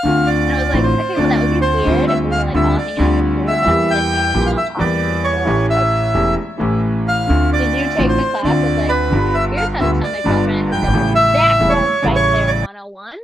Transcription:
<<
  \new Staff \with { instrumentName = "Bandoneon" } { \time 4/4 \key d \minor \tempo 4 = 133 f''8 d''4~ d''16 c''8. d''4 c''8~ | c''8 e''8 f''8 e''8 d''4 r8 e''8~ | e''8 g''4~ g''16 f''16 e''8 d''4 cis''8~ | cis''8 e''4. r4. f''8~ |
f''8 d''4~ d''16 c''8. d''4 b'8~ | b'8 e''8 f''8 e''8 d''4 r8 g''8~ | g''8 e''4~ e''16 cis''8. d''16 cis''8. d''8 | }
  \new Staff \with { instrumentName = "Grand piano" } { \clef bass \time 4/4 \key d \minor << { <d, d a c' f'>4. <a,, a, d a c' f'>8 r8 <d, d a c' f'>4. | <d, d g c' f'>4. <d, d g c' f'>8 r8 <d, d g c' f'>4. | <e, e g bes g'>4. <bes,, bes, e g bes g'>8 r8 <e, e g bes g'>4. | <a,, a, e a cis' g'>4. <e,, e, e a cis' g'>8 r8 <a,, a, e a cis' g'>4. |
<d, d a c' f'>4. <a,, a, d a c' f'>8 r8 <d, d a c' f'>4. | <g,, g, d g b f'>4. <d, d g b f'>8 r8 <g,, g, d g b f'>4. | <a,, a, cis g a e'>4. <e,, e, cis g a e'>8 r8 <a,, a, cis g a e'>4. | } \\ { r1 | r1 | r1 | r1 |
r1 | r2. r8 r32 fis,,32 g,,32 gis,,32 | r1 | } >> }
  \new Staff \with { instrumentName = "Upright bass" } { \clef bass \time 4/4 \key d \minor d,4~ d,16. r32 a,,16. r8 r32 d,4~ d,16. r32 | d,4~ d,16. r32 d,16. r8 r32 d,4~ d,16. r32 | e,4~ e,16. r32 bes,,16. r8 r32 e,4~ e,16. r32 | a,,4~ a,,16. r32 e,,16. r8 r32 a,,4~ a,,16. r32 |
d,4~ d,16. r32 a,,16. r8 r32 d,4~ d,16. r32 | g,,4~ g,,16. r32 d,16. r8 r32 g,,4~ g,,32 fis,,32 g,,32 gis,,32 | a,,4~ a,,16. r32 e,,16. r8 r32 a,,4~ a,,16. r32 | }
>>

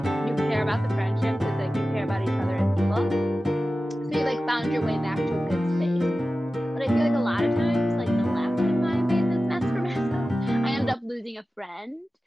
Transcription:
<<
  \new Staff \with { instrumentName = "Nylon-string guitar" } { \time 4/4 \key g \minor \tempo 4 = 88 << { <c' g' a'>8 <c' g' a'>8 r16 <c' g' a'>8 <c' g' a'>16 <c' g' a'>8 <c' g' a'>8 r16 <c' g' a'>8. | <d' f' bes'>16 <d' f' bes'>16 <d' f' bes'>8 <d' f' bes'>4 <d' g' bes'>8 r16 <d' g' bes'>8. <d' g' bes'>8 | <c' ees' bes'>8 r16 <c' ees' bes'>8. <c' ees' bes'>8 <a d' f'>8 r16 <a d' f'>8 <a d' f'>8 <g d' f'>16~ | <g d' f'>8 <g d' f'>8. <g d' f'>8. <bes ees' g'>16 r16 <bes ees' g'>8 r16 <bes ees' g'>8. | } \\ { d4 a,4 d4 a,4 | g4 d4 ees4 bes,4 | f4 c4 bes,4 f4 | b,4 b,4 c4 g4 | } >> }
  \new Staff \with { instrumentName = "Nylon-string guitar" } { \clef bass \time 4/4 \key g \minor d8. a,16 a,4 a,4 a,8 a,16 g,16 | g,4 d4 ees8. ees16 ees8. ees16 | f4 c4 bes,8. bes,16 bes,8. bes,16 | b,4 b,4 c8. c16 c8. a,16 | }
>>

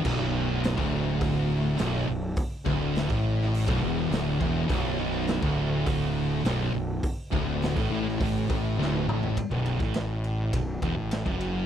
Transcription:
<<
  \new Staff \with { instrumentName = "Distorted electric guitar" } { \clef bass \time 4/4 \key b \minor \tempo 4 = 103 b,,4~ b,,16 d,4.~ d,16 b,,8 b,,8 | r8 d,8. a,4 b,,16 e,8 d,8 e,8 | b,,4~ b,,16 d,4.~ d,16 b,,8 b,,8 | r8 d,8. a,16 a,8 a,8 a,8 d,8 a,8 |
r16 b,,8 a,4~ a,16 b,,8 e,16 a,8 fis,8. | }
  \new Staff \with { instrumentName = "Distorted electric guitar" } { \clef bass \time 4/4 \key b \minor b,,4~ b,,16 d,4.~ d,16 b,,8 b,,8 | r8 d,8. a,4 b,,16 e,8 d,8 e,8 | b,,4~ b,,16 d,4.~ d,16 b,,8 b,,8 | r8 d,8. a,16 a,8 a,8 a,8 d,8 a,8 |
r16 b,,8 a,4~ a,16 b,,8 e,16 a,8 fis,8. | }
  \new Staff \with { instrumentName = "Distorted electric guitar" } { \clef bass \time 4/4 \key b \minor b,,4~ b,,16 d,4.~ d,16 b,,8 b,,8 | r8 d,8. a,4 b,,16 e,8 d,8 e,8 | b,,4~ b,,16 d,4.~ d,16 b,,8 b,,8 | r8 d,8. a,16 a,8 a,8 a,8 d,8 a,8 |
r1 | }
  \new Staff \with { instrumentName = "Fingered electric bass" } { \clef bass \time 4/4 \key b \minor b,,,4~ b,,,16 d,,4.~ d,,16 b,,,8 b,,,8 | r8 d,,8. a,,4 b,,,16 e,,8 d,,8 e,,8 | b,,,4~ b,,,16 d,,4.~ d,,16 b,,,8 b,,,8 | r8 d,,8. a,,16 a,,8 a,,8 a,,8 d,,8 a,,8 |
r16 b,,,8 a,,4~ a,,16 b,,,8 e,,16 a,,8 fis,,8. | }
  \new DrumStaff \with { instrumentName = "Drums" } \drummode { \time 4/4 <cymc bd>4 <hho sn>16 bd8. <hho bd>4 <hho sn>4 | <hho bd>8 bd8 <hho sn>16 bd8 sn16 hho16 bd8. <hho sn>8 bd8 | <hho bd>4 <hho sn>16 bd8. <hho bd>4 <hho sn>4 | <hho bd>8 bd8 <hho sn>16 bd8 sn16 <hho bd>8 bd8 sn16 tommh16 toml16 tomfh16 |
<bd cymr>16 bd16 cymr16 <bd sn>16 <cymr sn>8 cymr8 <bd cymr>8 <bd cymr>8 <cymr sn>16 bd16 cymr8 | }
>>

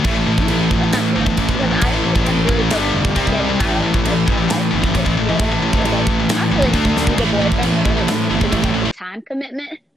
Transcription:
<<
  \new Staff \with { instrumentName = "String section" } { \time 4/4 \key a \minor \tempo 4 = 134 r1 | r1 | r1 | r1 |
<a c' e' c'' e''>1 | }
  \new Staff \with { instrumentName = "Distorted electric guitar" } { \clef bass \time 4/4 \key a \minor r1 | r1 | r1 | r1 |
<a, e a>16 <a, e>16 <a, e>16 <a, e>16 <a, e>8 <a, e>16 <a, e>16 <a, e>8 <a, e>16 <a, e>16 <a, e>16 <a, e>16 <a, e>16 <a, e>16 | }
  \new Staff \with { instrumentName = "Overdriven electric guitar" } { \clef bass \time 4/4 \key a \minor <a, e a>1 | <a, e a>2 <g, d g>4 <c g c'>4 | <a, e a>1 | <a, e a>2. <d a d'>4 |
<a, e a>1 | }
  \new Staff \with { instrumentName = "Distorted electric guitar" } { \clef bass \time 4/4 \key a \minor <a, e a>16 <a, e>16 <a, e>16 <a, e>16 <a, e>8 <a, e>16 <a, e>16 <a, e>8 <a, e>16 <a, e>16 <a, e>16 <a, e>16 <a, e>16 <a, e>16 | <a, e>16 <a, e>16 <a, e>16 <a, e>16 <a, e>8 <a, e>16 <a, e>16 <g, d g>8 <g, d>16 <g, d>16 <c g c'>16 <c g>16 <c g>16 <c g>16 | <a, e a>16 <a, e>16 <a, e>16 <a, e>16 <a, e>8 <a, e>16 <a, e>16 <a, e>8 <a, e>16 <a, e>16 <a, e>16 <a, e>16 <a, e>16 <a, e>16 | <a, e>16 <a, e>16 <a, e>16 <a, e>16 <a, e>8 <a, e>16 <a, e>16 <a, e>8 <a, e>16 <a, e>16 <d a d'>16 <d a>16 <d a>16 <d a>16 |
<a, e a>16 <a, e>16 <a, e>16 <a, e>16 <a, e>8 <a, e>16 <a, e>16 <a, e>8 <a, e>16 <a, e>16 <a, e>16 <a, e>16 <a, e>16 <a, e>16 | }
  \new Staff \with { instrumentName = "Picked electric bass" } { \clef bass \time 4/4 \key a \minor a,,8 a,,8 a,,8 a,,8 a,8 g,,8 a,,4 | a,,8 a,,8 a,,8 a,,8 g,,8 f,,8 c,4 | a,,8 a,,8 a,,8 a,,8 a,8 g,,8 a,,4 | a,,8 a,,8 a,,8 a,,8 a,8 g,,8 d,4 |
a,,8 a,,8 a,,8 a,,8 a,8 g,,8 a,,4 | }
  \new DrumStaff \with { instrumentName = "Drums" } \drummode { \time 4/4 <cymc bd>8. bd16 cymc8 bd8 <cymc sn>8. bd16 <cymc bd>16 bd8. | <cymc bd>8. bd16 cymc8 bd8 <cymc sn>8. bd16 <cymc bd>16 bd8. | <cymc bd>8. bd16 cymc8 bd8 <cymc sn>8. bd16 <cymc bd>16 bd8. | <cymc bd>8. bd16 cymc8 bd8 <cymc sn>8. bd16 <cymc bd>16 bd16 sn16 bd16 |
<cymc bd>8. bd16 cymc8 bd8 <cymc sn>8. bd16 <cymc bd>16 bd8. | }
>>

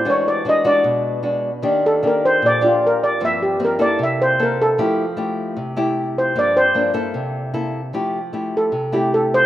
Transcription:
<<
  \new Staff \with { instrumentName = "Steel pan" } { \time 4/4 \key f \major \tempo 4 = 152 des''8 d''8 ees''8 d''4 r4. | r8 a'8 bes'8 c''8 d''8 f'8 bes'8 d''8 | e''8 g'8 bes'8 d''8 e''8 c''8 bes'8 a'8~ | a'4 r2 r8 c''8 |
d''8 c''4. r2 | r4. a'4 g'8 a'8 c''8 | }
  \new Staff \with { instrumentName = "Nylon-string guitar" } { \time 4/4 \key f \major << { <gis d' fis'>4 <gis d' fis'>8 <gis d' fis'>4. <gis d' fis'>8 r8 | <bes d' g'>4 <bes d' g'>4 r8 <bes d' g'>4. | <f bes c'>4 <f bes c'>8 <bes e' a'>4. <bes e' a'>4 | <a e' g'>8 r8 <a e' g'>4. <a e' g'>4. |
<f bes d'>8 r8 <f bes d'>8 <bes e' a'>4. <bes e' a'>8 r8 | <a e' g'>8 r8 <a e' g'>4 r8 <a e' g'>4. | } \\ { e2 b,2 | ees2 bes,2 | g,2 c2 | f2 c2 |
g,2 c2 | f2 c2 | } >> }
>>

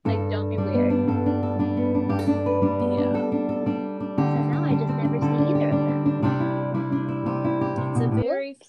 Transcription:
\new Staff \with { instrumentName = "Nylon-string guitar" } { \time 12/8 \key g \major \tempo 4. = 117 << { a'4 r8 d'8 b8 d'8 a'8 d'8 a'8 d'8 b8 d'8 | g'16 a'16 d'8 b'8 d'8 b8 d'8 a'8 d'8 a'8 d'4 d'8 | g'8 d'8 g'8 d'8 c'4 a'8 d'8 g'8 d'8 c'8 d'8 | <g d' g'>8 e'4 e'8 d'8 e'8 g'8 e'8 g'2 | } \\ { g,4. g4. g,4. g4. | g,4. g2. g4. | d4. g4. d4. g4. | c4. g4. c4. c8 b,8 a,8 | } >> }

